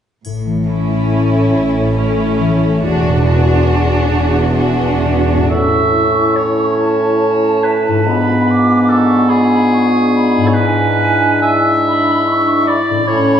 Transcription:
0.25 double bass section A1, harp A2, cello section A2, triangle
0.46 harp E3
0.68 viola section C#4, harp C#4, violin section E4 A4
0.90 harp E4
1.11 harp A4
1.33 harp C#5
1.54 double bass section A1, cello section A2, harp A4
1.76 harp C#5
1.96 viola section C#4, violin section E4 A4, harp A4
2.18 harp C#4
2.40 harp E3
2.62 harp C#4
2.81 double bass section E1, cello section E2, harp E2, viola section D4, violin section F#4 G#4
3.03 harp B2
3.23 viola section D4, harp D4, violin section F#4 G#4
3.45 harp F#4
3.67 harp G#4
3.87 harp D5
4.09 double bass section E1, cello section E2, harp G#4
4.33 harp D5
4.55 viola section D4, violin section F#4 G#4, harp G#4
4.79 harp D4
5.04 harp B2
5.29 harp D4
5.34 harp A2
5.38 harp C#4
5.43 harp E4
5.47 bassoon A2, clarinet C#4, french horn section C#4, harp A4, oboe E5, flute section C#6
5.52 french horn section E4
6.36 oboe C#5
6.81 flute section A5
7.64 oboe B4
7.88 harp G#2
7.92 harp D4
7.97 harp F4
8.01 harp B4
8.06 bassoon G#2, clarinet B3, french horn section D4 F4, flute section B5
8.51 flute section D6
8.89 oboe A4, flute section C#6
9.28 french horn section D4 F4, oboe G#4, flute section B5
9.72 flute section C#6
10.16 flute section B5
10.37 harp G#2
10.42 harp D4
10.47 harp E4, oboe C#5
10.51 harp B4, oboe B4
10.56 clarinet D4, french horn section D4 E4, flute section G#5
11.42 oboe E5
11.87 flute section B5
12.28 flute section C#6
12.68 oboe D5, flute section B5
12.90 harp A2
12.95 harp C#4
12.99 harp E4
13.04 harp A4
13.08 bassoon A2, french horn section C#4 E4, clarinet C#4, oboe C#5

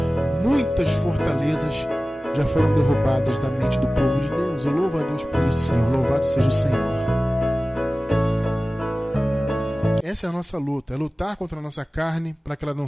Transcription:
Already playing: picked electric bass E1, upright piano E3 B3 E4 G#4 B4, soft synth lead B4
0.16 upright piano B3 E4 G#4 B4, soft synth lead C#5
0.51 upright piano B3 E4 G#4 B4
0.85 picked electric bass G#1, upright piano B3 E4 G#4 C#5, soft synth lead D#5
1.19 upright piano B3 E4 G#4 B4, soft synth lead E5
1.53 picked electric bass B1, upright piano B3 E4 G#4 B4, soft synth lead E5
1.89 upright piano B3 E4 G#4 C#5
2.23 upright piano B3 E4 G#4 B4, soft synth lead C#5
2.57 picked electric bass G#1, upright piano G#2 B3 D#4 G#4 B4, soft synth lead B4
2.92 upright piano B3 D#4 G#4 B4, soft synth lead C#5
3.26 upright piano B3 D#4 G#4 C#5
3.61 picked electric bass B1, upright piano B3 D#4 G#4 B4, soft synth lead D#5
3.96 upright piano B3 D#4 G#4 C#5, soft synth lead C#5
4.30 picked electric bass G#1, upright piano B3 D#4 G#4 C#5, soft synth lead B4
4.65 upright piano B3 D#4 G#4 C#5
4.99 upright piano B3 D#4 G#4 B4, soft synth lead C#5
5.33 picked electric bass E1, upright piano E3 B3 E4 G#4 B4, soft synth lead B4
5.68 upright piano B3 E4 G#4 B4, soft synth lead C#5
6.03 upright piano B3 E4 G#4 B4
6.38 picked electric bass G#1, upright piano B3 E4 G#4 C#5, soft synth lead D#5
6.72 upright piano B3 E4 G#4 C#5, soft synth lead E5
7.06 picked electric bass B1, upright piano B3 E4 G#4 B4, soft synth lead E5
7.41 upright piano B3 E4 G#4 C#5
7.75 upright piano B3 E4 G#4 B4, soft synth lead C#5
8.09 picked electric bass A1, upright piano A2 C#4 E4 A4 C#5
8.44 upright piano C#4 E4 A4 C#5
8.79 upright piano C#4 E4 A4 B4, soft synth lead B4
9.14 picked electric bass C#2, upright piano C#4 E4 A4 D#5, soft synth lead C#5
9.48 upright piano C#4 E4 A4 C#5
9.83 picked electric bass A1, upright piano C#4 E4 A4 C#5

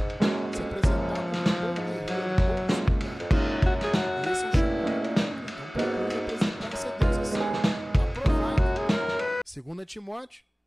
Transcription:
Already playing: bassoon G#2
0.10 ride
0.20 bassoon F#2, grand piano G#3 A#3 C#4 F#4, snare, hi-hat pedal, ride
0.53 bassoon F2, ride
0.84 bassoon F#2, alto saxophone F3, grand piano G#3 A#3 C#4 F4, kick, ride
1.15 ride
1.33 snare, ride
1.46 snare, hi-hat pedal, ride
1.76 bassoon G#2, ride
2.07 alto saxophone F#3, ride
2.38 bassoon F#2, kick, snare, ride
2.57 ride
2.69 grand piano G#3 A#3 C#4 F4, snare, hi-hat pedal, ride
2.88 kick
3.00 ride
3.20 bassoon F2, ride
3.30 bassoon F#2, grand piano G#3 A#3 C#4 F4, alto saxophone D#4, kick, crash
3.62 kick, ride
3.67 alto saxophone F#4
3.81 alto saxophone G#4, snare, ride
3.93 alto saxophone F#4, snare, hi-hat pedal, ride
4.23 alto saxophone F#4, ride
4.53 bassoon G2, grand piano A3 A#3 C#4 E4, alto saxophone E4, kick, ride
4.83 grand piano A3 A#3 C#4 D#5, ride
5.04 bassoon A#2, ride
5.16 snare, hi-hat pedal, ride
5.48 ride
5.76 bassoon G#2, grand piano A#3 B3 D#4 F#4, ride
6.10 ride
6.29 ride
6.41 snare, hi-hat pedal, ride
6.59 bassoon F#2, snare
6.71 bassoon F#2, ride
7.01 bassoon C#2, grand piano G#3 B3 D#4 F4, kick, ride
7.31 bassoon D#2, grand piano G#3 B3 D#4 G4, snare, ride
7.40 grand piano G#4
7.53 snare
7.64 snare, hi-hat pedal, ride
7.95 bassoon F2, kick, ride
8.15 ride
8.24 bassoon F#2, grand piano G#3 A#3 C#4 F4, kick, ride
8.29 alto saxophone D#4
8.57 alto saxophone F#4, kick, ride
8.76 alto saxophone G#4, ride
8.89 alto saxophone A#4, snare, hi-hat pedal, ride
9.08 snare
9.19 alto saxophone B4, ride

